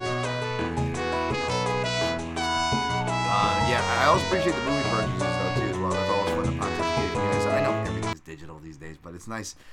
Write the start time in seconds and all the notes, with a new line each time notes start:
Already playing: F#4 C#5 F#5
0.05 B2, short guiro, maracas
0.23 D#4 B4 D#5, high bongo, high conga, long guiro, maracas
0.41 A4, high conga, maracas
0.59 E2, high bongo, low bongo, high conga, short guiro, maracas
0.77 G#4, high conga, short guiro, maracas
0.94 F#4 B4, high bongo, high conga, long guiro, maracas
1.12 E4, high conga, maracas
1.30 G#4 B4, high bongo, high conga, short guiro, maracas
1.48 B1 A4 B4 C#5, high bongo, short guiro, maracas
1.66 G#4 B4, high bongo, high conga, long guiro, maracas
1.84 B4 E5, high bongo, high conga, maracas
2.01 E2, high bongo, low bongo, high conga, short guiro, maracas
2.19 G#4, high bongo, short guiro, maracas
2.36 E4 F#5 B5, high bongo, high conga, long guiro, maracas
2.55 high conga, maracas
2.72 G#4, high bongo, high conga, short guiro, maracas
2.89 B1, short guiro, maracas
3.01 F#5 A5
3.07 E4 E5 G#5, high bongo, high conga, long guiro, maracas
3.24 B4, high conga, maracas
3.43 F#1, high bongo, low bongo, high conga, short guiro, maracas
3.60 A#4, high conga, short guiro, maracas
3.78 A#4 C#5, high bongo, high conga, maracas
3.95 E4, high conga, maracas
4.13 A#4 B4 E5, high bongo, high conga, short guiro, maracas
4.31 C#2 C#5 E5, high bongo, short guiro, maracas
4.48 A#4 C#5, high bongo, high conga, long guiro, maracas
4.67 C#5 E5, high bongo, high conga, maracas
4.84 B1, high bongo, low bongo, high conga, short guiro, maracas
5.02 F#4, high bongo, high conga, short guiro, maracas
5.19 D4 C#5 F#5, high bongo, high conga, long guiro, maracas
5.37 high conga, maracas
5.55 F#4, high bongo, high conga, short guiro, maracas
5.73 F#2, short guiro, maracas
5.91 D4 B4 D5, high bongo, high conga, long guiro, maracas
6.08 B4, high conga, maracas
6.27 E2, high bongo, low bongo, high conga, short guiro, maracas
6.44 G#4, high conga, short guiro, maracas
6.62 F#4 B4, high bongo, high conga, long guiro, maracas
6.79 E4 G#4, high conga, maracas
6.97 G#4, high bongo, high conga, short guiro, maracas
7.14 G#2 G#4 B4, high bongo, high conga, short guiro, maracas
7.32 high bongo, high conga, long guiro, maracas
7.50 E5, high bongo, maracas
7.68 A2, low bongo, short guiro, maracas
7.85 A4, low bongo, low conga, short guiro, maracas
8.03 E4 A4, high bongo, high conga, long guiro, maracas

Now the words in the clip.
Uh, yeah, yeah. No, I read off those movies from last time. Uh, yeah, I always appreciate the movie purchases though too as well. That's always fun to pontificate. If you guys, I know everything's digital these days, but it's nice.